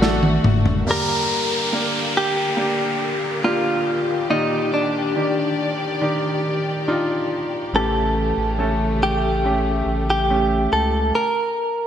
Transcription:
0.00 0.40 A1 medium
0.00 0.40 A2 medium
0.00 0.83 D3 medium
0.00 0.85 A3 medium
0.00 0.88 A3 medium
0.00 0.02 D4 medium
0.00 0.83 D4 medium
0.00 0.41 F#4 medium
0.00 0.85 F#4 medium
0.00 0.89 F#4 medium
0.00 0.83 A4 medium
0.00 snare medium
0.23 high tom medium
0.44 0.84 F#1 medium
0.44 mid tom medium
0.66 floor tom medium
0.86 2.11 G2 soft
0.86 4.26 D3 medium
0.86 2.11 D3 soft
0.86 1.68 A#3 medium
0.86 4.26 A#3 medium
0.86 1.68 D4 medium
0.86 1.68 G4 medium
0.86 11.11 G4 medium
0.86 downlifter medium
0.91 2.13 A#4 medium
1.73 2.54 A#3 medium
1.73 2.54 D4 soft
1.73 2.54 A#4 medium
2.17 3.49 G4 medium
2.57 3.39 A#3 medium
2.57 3.39 D4 soft
2.57 3.39 G4 medium
3.44 4.25 A#3 medium
3.44 4.25 D4 medium
3.44 4.30 F4 medium
3.44 4.26 G4 medium
4.30 5.54 A#2 soft
4.30 5.11 D#3 medium
4.30 7.69 D#3 medium
4.30 4.73 D#4 medium
4.30 5.11 G4 medium
4.30 5.11 D5 medium
4.30 7.69 D5 medium
4.74 6.40 D4 medium
5.16 5.97 D#3 medium
5.16 5.97 D4 medium
5.16 5.97 G4 medium
6.01 6.83 D#3 medium
6.01 6.83 D4 medium
6.01 6.83 G4 medium
6.88 7.69 D4 medium
6.88 7.69 D#4 medium
6.88 7.69 F4 medium
7.72 8.33 A1 loud
7.72 8.98 A2 soft
7.72 11.12 C#3 medium
7.72 8.98 E3 soft
7.72 11.12 A3 medium
7.72 8.54 A3 medium
7.72 8.55 C#4 medium
7.72 8.55 G4 medium
7.72 9.03 A4 medium
8.37 9.83 A1 medium
8.59 9.40 A3 medium
8.59 9.40 C#4 medium
8.59 9.40 A4 medium
9.03 10.09 G4 medium
9.45 10.26 A3 medium
9.45 10.26 C#4 medium
9.45 10.26 G4 medium
9.86 10.68 A1 medium
10.10 10.72 G4 medium
10.30 11.11 A3 medium
10.30 11.11 C#4 medium
10.30 11.12 G4 medium
10.73 11.12 C#2 medium
10.73 11.15 A4 medium
11.15 11.86 A#4 medium

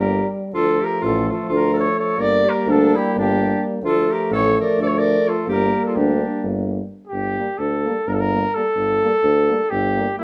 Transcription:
0.00 0.23 G1 loud
0.00 0.55 G3 medium
0.00 0.35 A#3 medium
0.00 0.27 G4 medium
0.00 0.28 A#4 medium
0.53 0.80 D2 medium
0.53 2.19 F3 medium
0.53 2.19 A3 medium
0.53 0.82 F4 loud
0.53 0.85 A4 loud
0.81 1.00 G4 medium
0.81 1.04 A#4 medium
1.01 1.28 A1 loud
1.01 1.25 F4 medium
1.01 1.27 A4 medium
1.29 1.48 F4 medium
1.29 1.50 A4 medium
1.49 1.87 D2 loud
1.49 1.72 F4 medium
1.55 1.75 A#4 medium
1.74 1.94 A4 medium
1.79 1.97 C#5 medium
1.98 2.20 A4 medium
1.98 2.22 C#5 loud
2.17 2.44 G1 medium
2.17 3.84 G3 medium
2.17 3.82 A#3 medium
2.17 2.46 A#4 medium
2.17 2.51 D5 loud
2.45 2.70 G4 medium
2.49 2.72 A#4 medium
2.67 2.93 D2 loud
2.67 2.97 D4 medium
2.71 2.98 A4 medium
2.95 3.16 E4 medium
2.95 3.17 G4 medium
3.15 3.52 G1 loud
3.15 3.64 D4 medium
3.15 3.64 G4 medium
3.82 4.09 D2 medium
3.82 5.51 F3 medium
3.82 5.47 A3 medium
3.82 4.12 F4 medium
3.82 4.14 A4 loud
4.11 4.32 G4 medium
4.11 4.33 A#4 medium
4.30 4.57 A1 loud
4.30 4.56 A4 medium
4.34 4.57 C#5 loud
4.60 4.79 A#4 medium
4.60 4.80 D5 medium
4.78 5.16 D2 loud
4.78 4.88 A4 medium
4.83 4.88 D5 loud
4.87 4.98 A4 medium
4.87 4.99 C#5 medium
4.97 5.29 A#4 medium
4.97 5.30 D5 loud
5.28 5.48 F4 medium
5.28 5.48 A4 medium
5.46 5.73 G1 medium
5.46 6.95 G3 medium
5.46 6.93 A#3 medium
5.46 5.82 G4 medium
5.51 5.83 A#4 medium
5.85 5.99 F4 medium
5.85 5.97 A4 medium
5.95 6.22 D2 loud
5.95 6.51 D4 medium
5.95 6.49 G4 medium
6.42 6.80 G1 medium
7.07 7.59 G4 medium
7.12 7.38 G1 medium
7.38 7.47 G3 medium
7.38 7.47 A#3 medium
7.58 7.85 D2 medium
7.58 8.09 A4 medium
7.85 7.96 G3 medium
7.85 7.94 A#3 medium
8.07 8.44 G1 loud
8.07 8.15 A#4 medium
8.14 8.21 A4 medium
8.20 8.56 A#4 loud
8.32 8.43 G3 medium
8.32 8.40 A#3 medium
8.54 8.63 G3 medium
8.54 8.62 A#3 medium
8.54 9.71 A4 loud
8.75 9.02 G1 medium
9.01 9.12 G3 medium
9.01 9.10 A#3 medium
9.23 9.50 D2 loud
9.48 9.59 G3 medium
9.48 9.57 A#3 medium
9.70 10.08 G1 loud
9.70 10.16 G4 loud
9.96 10.06 G3 medium
9.96 10.05 A#3 medium
10.18 10.23 G3 medium
10.18 10.23 A#3 medium
10.18 10.23 E4 medium

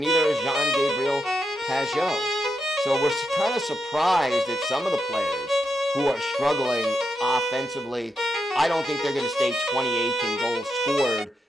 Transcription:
0.05 0.20 B4 medium
0.20 0.25 B4 medium
0.24 0.40 C#5 medium
0.39 0.56 B4 medium
0.55 0.75 D#5 medium
0.74 0.91 C#5 medium
0.89 1.07 B4 medium
1.05 1.24 A#4 medium
1.25 1.43 F#4 medium
1.42 1.56 G#4 medium
1.57 1.94 A#4 medium
1.93 2.10 F#4 medium
2.08 2.46 G#4 medium
2.44 2.59 B4 medium
2.60 2.78 D#5 medium
2.77 2.95 C#5 medium
2.94 3.11 B4 medium
3.09 3.28 A#4 medium
3.29 3.47 C#5 medium
3.46 3.63 B4 medium
3.62 4.14 A#4 medium
4.12 4.29 B4 medium
4.30 4.45 C#5 medium
4.46 4.64 B4 medium
4.62 4.80 D#5 medium
4.81 5.00 C#5 medium
4.98 5.15 B4 medium
5.13 5.34 C#5 medium
5.32 5.47 B4 medium
5.49 5.63 C#5 medium
5.65 6.01 C#5 medium
5.99 6.14 B4 medium
6.15 6.35 A#4 medium
6.34 6.51 C#5 medium
6.49 6.67 B4 medium
6.65 6.85 D#5 medium
6.84 7.02 C#5 medium
7.01 7.15 A#4 medium
7.17 7.80 B4 medium
8.16 8.36 A#4 medium
8.34 8.52 G#4 medium
8.50 8.61 F#4 medium
8.60 8.67 G#4 medium
8.66 8.86 A#4 medium
8.84 9.01 G#4 medium
8.99 9.16 A#4 medium
9.17 9.33 B4 medium
9.34 9.49 C#5 medium
9.51 9.69 D#5 medium
9.67 10.21 B4 medium
10.19 10.37 G#4 medium
10.37 10.56 A#4 medium
10.55 10.64 B4 medium
10.64 10.71 C#5 medium
10.69 10.89 B4 medium
10.88 11.00 C#5 medium
10.98 11.06 E5 medium
11.05 11.19 D#5 medium
11.19 11.25 F#5 loud

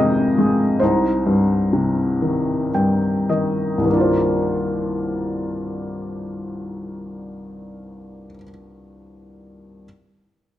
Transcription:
0.00 0.78 F2 soft
0.00 0.83 C3 soft
0.00 0.78 D#3 soft
0.00 0.37 G#3 soft
0.00 0.84 G#4 soft
0.00 0.83 D#5 medium
0.00 0.83 F5 medium
0.00 0.83 G5 medium
0.38 0.80 G#3 soft
0.80 3.76 C2 soft
0.80 2.70 D#4 soft
0.80 2.69 C5 soft
1.26 2.73 G2 soft
1.73 3.85 C3 soft
2.22 3.28 D#3 soft
2.74 3.80 G2 soft
2.74 3.26 G5 soft
3.29 3.83 D#3 soft
3.29 3.85 D#5 soft
3.78 8.26 C2 soft
3.78 8.30 G2 soft
3.85 8.33 D#3 soft
3.89 8.37 A#3 soft
3.89 8.41 D4 soft
3.96 8.44 F4 soft
3.96 8.48 C5 soft

